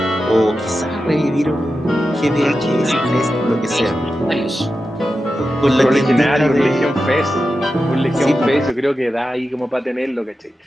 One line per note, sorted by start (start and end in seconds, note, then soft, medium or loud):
0.00 0.22 F#2 medium
0.00 0.22 F#3 medium
0.00 0.17 C#4 medium
0.00 0.16 F#4 medium
0.00 0.16 A4 medium
0.00 0.16 E5 loud
0.18 0.41 B3 medium
0.18 0.41 E4 medium
0.18 0.41 G#4 medium
0.18 0.41 D#5 medium
0.28 0.54 F#3 soft
0.28 0.54 A3 soft
0.28 0.54 E4 medium
0.56 1.04 A3 medium
0.56 1.04 D#4 medium
0.56 1.04 G4 medium
0.56 1.04 C5 medium
0.67 1.00 F2 medium
1.06 1.32 F3 soft
1.06 1.32 G3 soft
1.06 1.32 A3 soft
1.06 1.32 D4 soft
1.06 1.33 D#4 medium
1.45 1.79 E2 medium
1.84 2.11 E3 soft
1.84 2.11 F#3 soft
1.84 2.11 G#3 soft
1.84 2.09 G#3 medium
1.84 2.11 A#3 soft
1.84 2.11 D#4 medium
1.84 2.10 D#4 medium
1.84 2.09 F#4 medium
1.84 2.10 A#4 medium
2.12 2.25 F#3 medium
2.12 2.25 B3 medium
2.12 2.25 D#4 medium
2.12 2.25 G#4 medium
2.24 2.58 B1 medium
2.24 2.90 G#3 medium
2.24 2.89 F#4 medium
2.24 2.90 B4 medium
2.28 2.90 D#4 medium
2.63 2.89 E3 soft
2.63 2.89 F#3 soft
2.63 2.89 G#3 soft
2.63 2.89 A#3 soft
2.63 2.89 D#4 medium
2.90 3.02 B3 medium
2.90 3.02 F#4 medium
2.90 3.03 G#4 medium
2.90 3.03 E5 loud
3.03 3.36 B1 medium
3.03 3.36 B2 medium
3.03 3.30 A3 medium
3.03 3.30 D4 medium
3.03 3.30 F#4 medium
3.03 3.30 C#5 loud
3.31 3.56 A3 medium
3.31 3.57 D4 medium
3.31 3.56 F#4 medium
3.31 3.56 B4 medium
3.42 3.68 A3 soft
3.42 3.68 B3 soft
3.42 3.68 D4 medium
3.69 4.18 F#3 medium
3.69 4.18 B3 medium
3.69 4.18 D4 medium
3.69 4.18 G#4 medium
3.81 4.15 E2 medium
4.20 4.46 F#3 soft
4.20 4.46 G#3 soft
4.20 4.47 C#4 soft
4.20 4.47 D4 soft
4.20 4.47 E4 medium
4.60 4.93 A1 medium
4.99 5.25 G#3 soft
4.99 5.11 G#3 medium
4.99 5.25 A3 soft
4.99 5.26 C#4 medium
4.99 5.11 C#4 medium
4.99 5.11 E4 medium
4.99 5.11 B4 medium
5.25 5.38 E3 medium
5.25 5.38 G#3 medium
5.25 5.38 C#4 medium
5.25 5.38 A4 medium
5.39 5.72 E1 medium
5.39 6.03 A3 medium
5.39 6.03 E4 medium
5.39 6.03 G#4 medium
5.39 6.03 C#5 medium
5.77 6.04 G#3 soft
5.77 6.04 A3 soft
5.77 6.04 C#4 medium
6.04 6.17 D4 medium
6.04 6.17 G#4 medium
6.04 6.17 B4 medium
6.04 6.17 F#5 medium
6.17 6.51 D2 medium
6.17 6.51 D3 medium
6.56 6.82 F3 soft
6.56 6.83 C4 soft
6.56 6.80 C4 medium
6.56 6.83 D4 soft
6.56 6.83 E4 medium
6.56 6.80 F4 medium
6.56 6.80 A4 medium
6.56 6.80 D5 medium
6.82 6.88 A3 medium
6.82 6.89 E4 medium
6.82 6.89 F4 medium
6.82 6.89 C5 medium
6.96 7.29 G2 medium
6.96 7.56 B3 medium
6.96 7.56 F4 medium
6.96 7.56 G4 medium
6.96 7.56 D5 medium
7.35 7.61 G3 soft
7.35 7.61 B3 soft
7.35 7.62 F4 medium
7.61 7.67 F4 medium
7.61 7.67 B4 medium
7.61 7.68 D5 medium
7.61 7.68 G5 medium
7.74 8.08 C2 medium
7.74 8.08 E3 medium
8.14 8.37 G3 medium
8.14 8.40 B3 soft
8.14 8.40 C4 soft
8.14 8.40 D4 soft
8.14 8.37 D4 medium
8.14 8.40 E4 soft
8.14 8.37 E4 medium
8.14 8.40 F#4 medium
8.14 8.38 B4 medium
8.41 8.45 F#3 medium
8.41 8.44 B3 medium
8.41 8.44 D4 medium
8.41 8.45 A4 medium
8.50 8.70 G1 medium
8.50 8.70 G3 medium
8.50 8.70 D4 medium
8.50 8.54 B4 medium
8.54 8.70 E4 medium
8.54 8.70 C5 medium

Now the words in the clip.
o quizás revivir un GBHS Legionarios. Fest, o lo que sea. Con la un de- Legión Fest. Un Legión Sí. Fest, yo creo que da ahí como para tenerlo, ¿cachai?